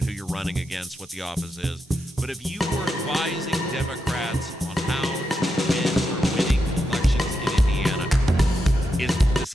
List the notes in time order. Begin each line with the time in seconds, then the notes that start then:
0.01 low conga, shaker
0.17 shaker
0.28 high conga, shaker
0.44 high conga, shaker
0.55 low conga, shaker
0.71 shaker
0.83 shaker
0.98 shaker
1.10 shaker
1.26 shaker
1.37 high conga, shaker
1.52 shaker
1.64 low conga, shaker
1.80 shaker
1.91 high conga, low conga, shaker
2.07 shaker
2.18 low conga, shaker
2.34 shaker
2.45 high conga, shaker
2.60 cross-stick, high conga, shaker
2.72 low conga, shaker
2.87 cross-stick, shaker
2.99 shaker
3.15 cross-stick, shaker
3.26 shaker
3.42 shaker
3.53 cross-stick, high conga, shaker
3.68 shaker
3.80 low conga, shaker
3.96 shaker
4.07 cross-stick, high conga, low conga, shaker
4.23 shaker
4.34 low conga, shaker
4.50 shaker
4.61 high conga, shaker
4.77 cross-stick, high conga, shaker
4.88 low conga, shaker
5.04 cross-stick, high conga, shaker
5.15 shaker
5.31 cross-stick, shaker
5.42 snare
5.58 snare
5.69 snare, high conga
5.85 snare
5.96 snare, low conga
6.23 snare, high conga, low conga
6.39 snare
6.50 kick, low conga, shaker
6.66 shaker
6.77 high conga, shaker
6.93 cross-stick, high conga, shaker
7.04 kick, low conga, shaker
7.20 cross-stick, shaker
7.31 shaker
7.47 cross-stick, shaker
7.58 kick, shaker
7.74 shaker
7.85 cross-stick, high conga, shaker
8.01 shaker
8.12 kick, clap, low conga, shaker
8.28 mid tom, shaker
8.39 kick, cross-stick, open hi-hat, high conga, low conga, shaker
8.55 shaker
8.66 kick, hi-hat pedal, low conga, shaker
8.82 shaker
8.93 high conga, shaker
9.09 cross-stick, high conga, shaker
9.20 kick, low conga, shaker
9.36 cross-stick, shaker